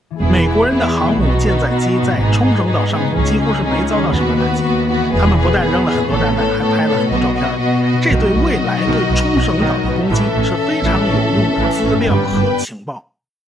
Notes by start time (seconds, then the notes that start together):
0.10 E3 B3 E4
0.16 G#4
0.20 E1 E2 B3 E4 G#4
0.46 B3 E4 G#4
0.70 E2 B3 E4 G#4
0.95 B3 E4 G#4
1.02 B2
1.07 B3
1.11 D#4
1.16 F#4
1.21 B1 B2 B3 D#4
1.45 B3 D#4 F#4
1.69 B2 B3 D#4 F#4
1.94 B3 D#4 F#4
2.00 G#2
2.05 B3
2.09 D#4
2.14 G#4
2.19 G#1 G#2 B3 D#4 G#4
2.43 B3 D#4 G#4
2.67 G#2 B3 D#4 G#4
2.92 B3 D#4 G#4
2.99 C#3
3.03 C#4
3.08 D#4
3.12 G#4
3.16 C#2 C#4 D#4
3.40 C#4 D#4 G#4
3.65 C#2 C#4 D#4 G#4
3.90 C#4 D#4 G#4
3.96 D#3
4.01 B3
4.05 F#4
4.10 B4
4.15 D#2 B3 F#4 B4
4.39 B3 F#4 B4
4.64 D#2 B3 F#4 B4
4.89 B3 F#4 B4
4.95 E3
5.00 B3
5.04 G#4
5.09 B4
5.13 E1 E2 B3 G#4 B4
5.38 B3 G#4 B4
5.63 E2 B3 G#4 B4
5.87 B3 G#4 B4
5.94 A2
5.98 C#4
6.02 A4
6.07 B4 C#5
6.12 A1 A2 B3 A4
6.37 B3 A4 C#5
6.61 A2 B3 A4 C#5
6.86 B3 A4 C#5
6.93 B2
6.97 D#4
7.02 F#4
7.06 F#4 B4
7.11 B1 B2 B3 D#5
7.36 B3 F#4 D#5
7.61 B2 B3 F#4 D#5
7.86 B3 F#4 D#5
7.93 B2
7.97 D#4
8.02 F#4
8.06 B4 D#5
8.11 B1 B2 D#3 F#3 D#4 F#4
8.36 B1 B2 B3
8.86 B1 B2 D#3
9.11 B1 B2 B3
9.36 B1 B2 F#3
9.60 B1 B2 D#3
9.85 B1 B2 B3
9.92 A2
9.96 E4
10.01 A4
10.05 C#5
10.11 A1 A2 E3 C#4 A4 E5
10.35 A1 A2 C#4
10.85 A1 A2 E3
11.10 A1 A2 C#4
11.35 A1 A2 A3
11.59 A1 A2 E3
11.83 A1 A2 C#4
11.90 G2
11.95 B3
11.99 B4
12.04 D5
12.08 G1 G2 G3 B3 B4 G5
12.33 G1 G2 D4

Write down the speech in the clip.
美国人的航母舰载机在冲绳岛上空几乎是没遭到什么拦截。他们不但扔了很多炸弹，还拍了很多照片。这对未来对冲绳岛的攻击是非常有用的资料和情报。